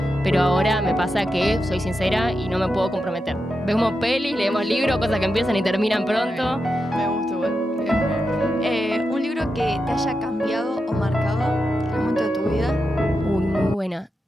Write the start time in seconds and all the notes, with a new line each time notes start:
Already playing: C#1 C#2 E5
0.31 G#3 C#4 G#4
0.56 G#5
0.85 A0 A1 A3 C#4 F#5
0.89 F#4
1.27 E5
1.41 B0 B1 E5
2.03 F#3 B3 F#4 D#5
2.66 F#3 B3 F#4 B4
2.83 D#5
2.96 C#5
3.27 E1 E2
3.51 D#5
3.78 B3 E4 E5
4.32 G#3 B3 E4 B4
4.71 C#5
4.84 B0 B1 D#5
5.09 C#5
5.36 B3 F#4 B4
5.64 C#5
5.91 A3 B3 F#4 D#5
6.15 E5
6.43 E1 E2
6.65 F#5
6.92 B3 E4 G#5
7.42 G#3 B3 E4 C#5
7.79 D#5
7.89 G#1 G#2 E5
8.01 C#5
8.12 D#5
8.27 B4
8.40 B3 E4 C#5
8.66 D#5
8.91 B3 E4 E5
9.39 A0 A1
9.60 F#5
9.87 C#4 E4 G#5
10.40 A3 C#4 E4 C#5
10.77 D#5
10.92 B0 B1
11.14 E5
11.40 D#4 B4 F#5
11.93 F#3 D#4 B4
12.16 C#5
12.45 C#1 C#2 E3 E4 G#4
12.69 D#5
12.97 B0 B1 E3 E4 G#4 E5
13.55 B0 B1 F#3 C#4 A4 D#5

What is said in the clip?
pero ahora me pasa que soy sincera y no me puedo comprometer. Vemos pelis, leemos libros, cosas que empiezan y terminan pronto. Me gusta igual. Bien. Muy bien, muy bien. Eh, un libro que te haya cambiado o marcado en el momento de tu vida. Uy, muy buena.